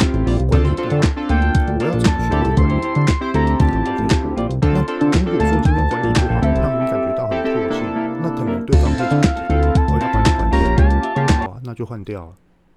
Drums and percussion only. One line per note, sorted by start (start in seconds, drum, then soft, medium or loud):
0.00 kick loud
0.00 snare loud
0.00 clap medium
0.00 closed hi-hat loud
0.14 closed hi-hat soft
0.27 open hi-hat medium
0.40 closed hi-hat medium
0.52 kick loud
0.52 closed hi-hat medium
0.65 closed hi-hat soft
0.77 closed hi-hat medium
0.90 closed hi-hat medium
1.03 kick loud
1.03 snare loud
1.03 clap medium
1.03 closed hi-hat medium
1.29 closed hi-hat medium
1.42 closed hi-hat soft
1.55 kick loud
1.55 closed hi-hat loud
1.68 closed hi-hat soft
1.80 closed hi-hat medium
1.93 closed hi-hat soft
2.05 kick loud
2.05 snare loud
2.05 clap medium
2.05 closed hi-hat loud
2.32 closed hi-hat medium
2.45 closed hi-hat soft
2.57 kick loud
2.57 closed hi-hat medium
2.70 closed hi-hat soft
2.82 closed hi-hat medium
2.95 closed hi-hat medium
3.08 kick loud
3.08 snare loud
3.08 clap medium
3.08 closed hi-hat medium
3.34 closed hi-hat medium
3.47 closed hi-hat soft
3.60 kick loud
3.60 closed hi-hat medium
3.73 closed hi-hat soft
3.86 closed hi-hat medium
3.98 closed hi-hat soft
4.10 kick loud
4.10 snare loud
4.10 clap medium
4.10 closed hi-hat loud
4.38 closed hi-hat medium
4.51 closed hi-hat medium
4.63 kick loud
4.63 closed hi-hat medium
4.75 closed hi-hat soft
4.88 closed hi-hat medium
5.01 closed hi-hat medium
5.13 kick loud
5.13 snare loud
5.13 clap medium
5.13 closed hi-hat medium
5.40 closed hi-hat medium
5.53 closed hi-hat medium
5.65 kick loud
5.65 closed hi-hat loud
5.79 closed hi-hat soft
5.91 closed hi-hat medium
6.03 closed hi-hat soft
6.16 kick loud
6.16 snare loud
6.16 clap medium
6.16 closed hi-hat medium
6.43 closed hi-hat medium
6.56 closed hi-hat soft
8.73 kick loud
8.73 closed hi-hat medium
8.73 crash loud
8.85 closed hi-hat medium
8.98 closed hi-hat medium
9.11 closed hi-hat medium
9.23 kick loud
9.23 snare loud
9.23 clap medium
9.23 closed hi-hat medium
9.37 closed hi-hat soft
9.50 closed hi-hat medium
9.63 closed hi-hat soft
9.75 kick loud
9.75 closed hi-hat loud
9.88 closed hi-hat medium
10.01 closed hi-hat medium
10.13 closed hi-hat soft
10.26 kick loud
10.26 snare loud
10.26 clap loud
10.26 clap medium
10.26 closed hi-hat loud
10.39 closed hi-hat medium
10.53 open hi-hat medium
10.66 closed hi-hat soft
10.78 kick loud
10.78 closed hi-hat medium
10.90 closed hi-hat medium
11.03 closed hi-hat medium
11.16 closed hi-hat medium
11.29 kick loud
11.29 snare loud
11.29 clap medium
11.29 closed hi-hat medium
11.42 closed hi-hat medium